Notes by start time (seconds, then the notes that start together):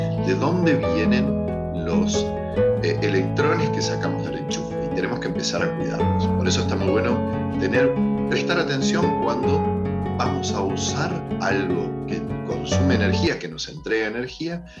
Already playing: A2 E3 E4 E5
0.18 A3
0.41 E4
0.62 E3
0.83 E2 D5
1.05 G#3
1.27 G#4
1.48 F#4
1.92 G#3
2.14 G#4 C#5
2.36 F#4
2.56 A2 B4
2.77 A3
2.98 E3
3.19 C#4
3.38 A4
3.61 A3
3.83 E3
4.04 C#4
4.26 E3
4.49 A3
4.71 E3
4.91 C#4
5.35 A3
5.58 E3
5.80 C#4
6.00 F#2 A4
6.23 A3
6.45 C#3
6.65 C#4
6.80 D5
6.87 C#5
7.10 A3
7.33 C#3
7.54 C#4
7.74 C#3 B4
7.96 G#3
8.17 C#4
8.38 F4
8.81 G#3
9.02 C#4 A4
9.22 F4
9.43 F#2 G#4
9.64 A3
9.85 C#3
10.06 F#4
10.26 F#4
10.48 A3
10.69 C#3
10.88 F#4
11.10 C#3
11.31 A3
11.50 C#3
11.70 F#4
12.10 A3
12.30 C#3
12.51 F#4
12.71 F#2 D5
12.92 A3
13.13 A4